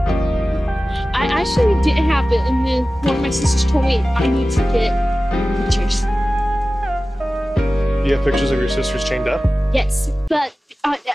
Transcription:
Already playing: G1 F3 G3 A#3 C#4 G4 F5
0.06 F3 G3 A#3 C#4 G4 D#5
0.68 G5
0.83 G5
1.19 F3 G3 A#3 C#4 A#4 G#5
1.43 A#5
1.56 C2 E3 G3 A#3 C4 G4
3.06 E3 G3 A#3 C4 G4
3.44 C2 A#5
3.83 G5
4.04 F5
4.19 E3 G3 A#3 C4 G4 E5
4.56 F1 F3 G#3 C4 D#4 G4 F5
5.31 F3 G3 C4 D#4 G5
5.38 G#3
5.69 F1
6.03 G5
6.08 G#5
6.83 F5
7.20 D#5
7.56 G1 G3 A#3 C#4 D#4 A#4 C#5
8.17 C#5
8.31 G3 A#3 C#4 D#4 C#5
8.70 D#5
9.44 G1

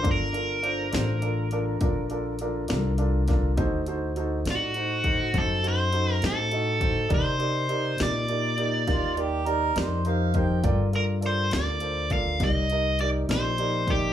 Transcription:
0.02 G1 D4 F4 A4 A#4, kick, closed hi-hat
0.11 A#4
0.33 D4 F4 A4 A#4, closed hi-hat
0.63 D4 F4 A4 C5, closed hi-hat
0.91 A1 D4 F4 A4 C5, snare, closed hi-hat
1.22 D4 F4 A4 A#4, closed hi-hat
1.51 D4 F4 A4 A#4, closed hi-hat
1.81 A#1 D4 F4 A4 A#4, kick, closed hi-hat
2.10 D4 F4 A4 A#4, closed hi-hat
2.39 D4 F4 A4 A#4, closed hi-hat
2.68 C2 D4 F4 A4 A#4, snare, closed hi-hat
2.98 D4 F4 A4 A#4, closed hi-hat
3.28 D4 F4 A4 A#4, kick, snare, closed hi-hat
3.57 D2 D#4 F#4 A4 C5, kick, closed hi-hat
3.86 D#4 F#4 A4 C5, closed hi-hat
4.16 D#4 F#4 A4 C5, closed hi-hat
4.45 A2 D#4 F#4 A4 D5, snare, closed hi-hat
4.50 F#4
4.74 D#4 F#4 A4 C5, closed hi-hat
5.04 D#4 F#4 A4 C5, kick, closed hi-hat
5.34 F#2 D#4 F#4 A4 C5, kick, closed hi-hat
5.38 A4
5.63 D#4 F#4 A4 C5, closed hi-hat
5.68 C5
5.92 D#4 F#4 A4 C5, closed hi-hat
6.13 A#4
6.22 A2 D#4 F#4 A4 C5, snare, closed hi-hat
6.26 A4
6.51 D#4 F#4 A4 D#5, closed hi-hat
6.79 D#4 F#4 A4 C5, kick, closed hi-hat
7.08 C3 D#4 G4 A#4 D5, kick, closed hi-hat
7.14 C5
7.38 D#4 G4 A#4 D5, closed hi-hat
7.69 D#4 G4 A#4 D5, closed hi-hat
7.98 A#2 D#4 G4 A#4 D5, snare, closed hi-hat
8.03 D5
8.28 D#4 G4 A#4 D5, closed hi-hat
8.57 D#4 G4 A#4 D5, closed hi-hat
8.86 D#2 D#4 F4 G4 A#4 F5, kick, snare, closed hi-hat
9.16 D#4 G4 A#4 D5, closed hi-hat
9.46 D#4 G4 A#4 D5, closed hi-hat
9.76 F2 D#4 G4 A#4 C5 D5, snare, closed hi-hat
10.05 D#4 G4 A#4 C5 F5, closed hi-hat
10.34 D#4 G4 A#4 C5 G5, kick, closed hi-hat
10.63 G2 F4 A4 A#4 D5, kick, closed hi-hat
10.93 F4 A4 A#4 D5, closed hi-hat
11.21 F4 A4 A#4 D5, closed hi-hat
11.26 C5
11.51 D2 F4 A4 A#4 D5, snare, closed hi-hat
11.80 F4 A4 A#4 C5, closed hi-hat
12.10 F4 A4 A#4 D5 F5, kick, closed hi-hat
12.40 C2 D#4 G4 A#4 D5, kick, snare, closed hi-hat
12.44 D#5
12.70 D#4 G4 A#4 D#5, closed hi-hat
12.99 D#4 G4 A#4 D5, closed hi-hat
13.28 A#1 D#4 G4 A#4 C5 D5, snare, closed hi-hat
13.58 D#4 G4 A#4 D5, closed hi-hat
13.87 D#4 G4 A#4 D5, kick, closed hi-hat

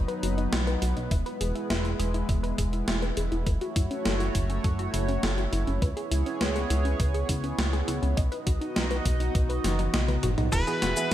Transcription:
Already playing: F#3 B3 D#4 B4
0.08 B4, closed hi-hat
0.23 F#1 F#4, closed hi-hat
0.38 D#4, closed hi-hat
0.52 B1 D#5, snare, closed hi-hat
0.67 B4, closed hi-hat
0.82 B1 F#4, closed hi-hat
0.97 B1 D#4, closed hi-hat
1.11 E1 G#3 E4 E5, kick, closed hi-hat
1.26 B4, closed hi-hat
1.41 E1 G#4, closed hi-hat
1.55 E4, closed hi-hat
1.70 E1 E5, snare, closed hi-hat
1.85 B4, closed hi-hat
1.99 E1 G#4, closed hi-hat
2.14 E4, closed hi-hat
2.29 E1 E5, kick, closed hi-hat
2.43 B4, closed hi-hat
2.58 E1 G#4, kick, closed hi-hat
2.73 E4, closed hi-hat
2.88 E1 E5, snare, closed hi-hat
3.02 B4, closed hi-hat
3.17 E1 G#4, closed hi-hat
3.32 E1 E4, closed hi-hat
3.46 F#1 A3 F#4 A4 C#5, kick, closed hi-hat
3.61 F#4, closed hi-hat
3.76 F#1 E4, kick, closed hi-hat
3.91 C#4, closed hi-hat
4.05 F#1 A4, snare, closed hi-hat
4.20 F#4, closed hi-hat
4.35 F#1 E4, kick, closed hi-hat
4.49 C#4, closed hi-hat
4.64 F#1 A4, kick, closed hi-hat
4.79 F#4, closed hi-hat
4.93 F#1 E4, closed hi-hat
5.08 C#4, closed hi-hat
5.23 F#1 A4, snare, closed hi-hat
5.38 F#4, closed hi-hat
5.52 F#1 E4, closed hi-hat
5.67 F#1 C#4, closed hi-hat
5.82 C#2 B3 G#4 B4 C#5, kick, closed hi-hat
5.97 G#4, closed hi-hat
6.11 C#2 E4, closed hi-hat
6.26 C#4, closed hi-hat
6.41 C#2 B4, snare, closed hi-hat
6.56 G#4, closed hi-hat
6.70 C#2 E4, closed hi-hat
6.85 C#4, closed hi-hat
7.00 C#2 B4, kick, closed hi-hat
7.14 G#4, closed hi-hat
7.29 C#2 E4, kick, closed hi-hat
7.44 C#4, closed hi-hat
7.58 C#2 B4, snare, closed hi-hat
7.73 G#4, closed hi-hat
7.88 C#2 E4, closed hi-hat
8.02 C#2 C#4, closed hi-hat
8.17 B1 D#4 F#4 D#5, kick, closed hi-hat
8.32 B4, closed hi-hat
8.46 B1 F#4, kick, closed hi-hat
8.61 D#4, closed hi-hat
8.76 B1 D#5, snare, closed hi-hat
8.91 B4, closed hi-hat
9.05 B1 F#4, kick, closed hi-hat
9.20 D#4, closed hi-hat
9.35 B1 D#5, kick, closed hi-hat
9.49 B4, closed hi-hat
9.64 F#1 F#4, snare, closed hi-hat, high tom
9.79 D#4, closed hi-hat, high tom
9.94 B1 D#5, snare, closed hi-hat, mid tom
10.08 B4, closed hi-hat, mid tom
10.23 F#1 F#4, closed hi-hat, mid tom
10.38 B1 D#4, closed hi-hat, mid tom
10.53 E1 E3 B3 E4 F#4 G#4 B4 E5 F#5 B5, kick, closed hi-hat, crash, shaker
10.67 E3 B3 E4 F#4 G#4, closed hi-hat, shaker
10.82 E1 F#4, snare, closed hi-hat
10.97 E3 B3 E4 F#4 G#4, closed hi-hat, shaker

